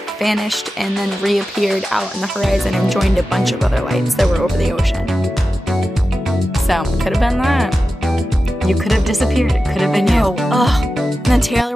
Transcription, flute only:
2.44 2.70 D5 loud
2.73 3.15 E5 medium
3.32 3.46 F#5 medium
4.49 4.63 D5 medium
4.79 5.05 E5 loud
5.08 5.51 E5 medium
5.67 5.81 F#5 medium
6.26 6.40 E5 medium
7.14 7.40 E5 loud
7.44 7.86 F#5 medium
8.02 8.16 G5 loud
9.20 9.34 E5 medium
9.50 9.75 F#5 loud
9.79 10.21 F#5 medium
10.37 10.51 A5 medium
10.67 10.93 F#5 loud
10.97 11.10 E5 medium
11.26 11.40 D5 medium
11.55 11.61 F#5 medium

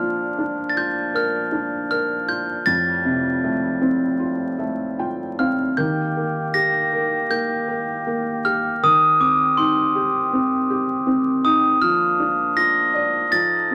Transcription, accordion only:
0.00 2.63 A#2 medium
0.00 5.74 F3 medium
0.00 2.63 D4 medium
2.66 5.75 A2 medium
2.66 5.75 G3 medium
5.78 11.78 D#3 medium
5.78 8.80 A#3 medium
5.78 11.78 G4 medium
8.82 11.79 C4 medium
11.82 13.74 F3 medium
11.82 13.32 A#3 medium
11.82 13.32 D4 medium
11.82 13.32 F4 medium
13.33 13.74 D#4 medium
13.33 13.74 A4 medium

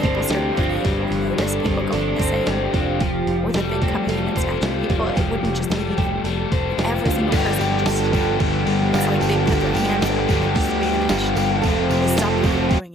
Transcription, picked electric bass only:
0.03 0.23 G1 medium
0.29 0.50 D2 medium
0.57 0.77 G1 medium
0.85 1.04 G1 medium
1.11 1.31 G1 loud
1.38 1.58 G1 medium
1.65 1.85 G1 medium
1.93 2.13 G1 loud
2.19 2.39 G1 medium
2.47 2.67 G1 medium
2.74 3.00 F1 medium
3.01 3.21 F1 medium
3.27 3.47 F1 medium
3.54 3.94 F1 medium
4.07 4.27 F1 medium
4.36 4.56 F1 medium
4.61 4.82 C2 medium
4.89 5.09 F1 medium
5.17 5.37 F1 medium
5.43 5.63 F1 medium
5.70 5.90 F1 loud
5.97 6.17 F1 medium
6.24 6.44 F1 medium
6.51 6.71 F1 medium
6.78 6.98 F1 medium
7.05 7.33 D2 medium
7.32 7.58 G1 loud
7.59 7.85 G1 loud
7.85 8.12 G1 loud
8.13 8.39 G1 medium
8.40 8.66 G1 loud
8.67 8.93 G1 medium
8.94 9.20 G1 medium
9.21 9.47 G1 medium
9.47 9.73 G1 medium
9.75 10.00 G1 loud
10.01 10.27 G1 loud
10.29 10.54 G1 medium
10.56 11.07 D2 loud
11.09 11.34 G1 medium
11.35 11.61 G1 medium
11.63 11.89 F1 loud
11.90 12.15 F1 loud
12.16 12.42 F1 loud
12.44 12.69 F1 loud
12.70 12.82 F1 loud

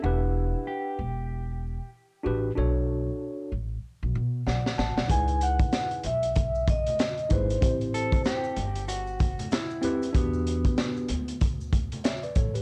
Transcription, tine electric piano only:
0.02 0.98 D4 medium
0.02 0.99 G4 medium
0.02 1.00 B4 medium
0.02 0.98 F#5 medium
2.24 2.50 D4 medium
2.24 2.50 F#4 medium
2.24 2.51 G4 medium
2.24 2.51 B4 medium
2.55 3.51 D4 medium
2.55 3.51 F#4 medium
2.55 3.52 A4 medium
2.55 3.52 C#5 medium
4.47 4.77 D5 medium
4.47 4.77 F#5 medium
4.78 4.96 F#5 medium
4.78 4.96 A5 medium
4.97 5.27 D5 medium
4.97 5.27 F#5 medium
5.08 6.03 D#4 medium
5.08 6.04 E4 medium
5.08 6.04 G#4 medium
5.08 6.05 B4 medium
7.29 7.55 D#4 medium
7.29 7.56 E4 medium
7.29 7.56 G#4 medium
7.29 7.57 B4 medium
7.61 8.56 C4 medium
7.61 8.57 E4 medium
7.61 8.57 G4 medium
7.61 8.58 C5 medium
9.81 10.07 C4 medium
9.81 10.08 E4 medium
9.81 10.09 G4 medium
9.81 10.09 B4 loud
10.13 11.08 D4 medium
10.13 11.09 F#4 medium
10.13 11.09 G4 medium
10.13 11.10 B4 medium
12.04 12.22 C#5 medium
12.04 12.22 E5 medium
12.23 12.36 B4 medium
12.23 12.35 D5 medium
12.36 12.54 A4 medium
12.36 12.54 C#5 medium
12.54 12.62 G4 medium
12.54 12.62 B4 medium

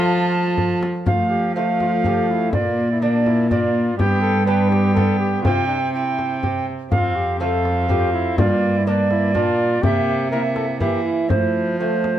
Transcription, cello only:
0.00 0.84 F3 medium
1.07 2.54 F3 medium
2.52 3.97 A#2 medium
3.98 5.40 G2 medium
5.44 6.69 C3 medium
6.92 8.34 F2 medium
8.37 9.35 G2 medium
9.34 9.82 A#2 medium
9.82 10.82 C3 medium
10.80 11.32 E3 medium
11.30 12.19 F3 medium

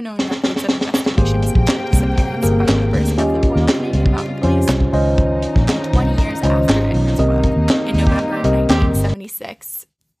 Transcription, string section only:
1.18 3.16 C3 medium
1.18 3.16 A#3 medium
1.18 3.16 G5 medium
3.17 4.91 C#3 medium
3.17 4.91 G3 medium
3.17 4.91 F4 medium
4.93 9.14 D#3 medium
4.93 7.16 F3 medium
4.93 7.16 D#4 medium
7.18 9.14 A#3 medium
7.18 9.14 D#4 medium

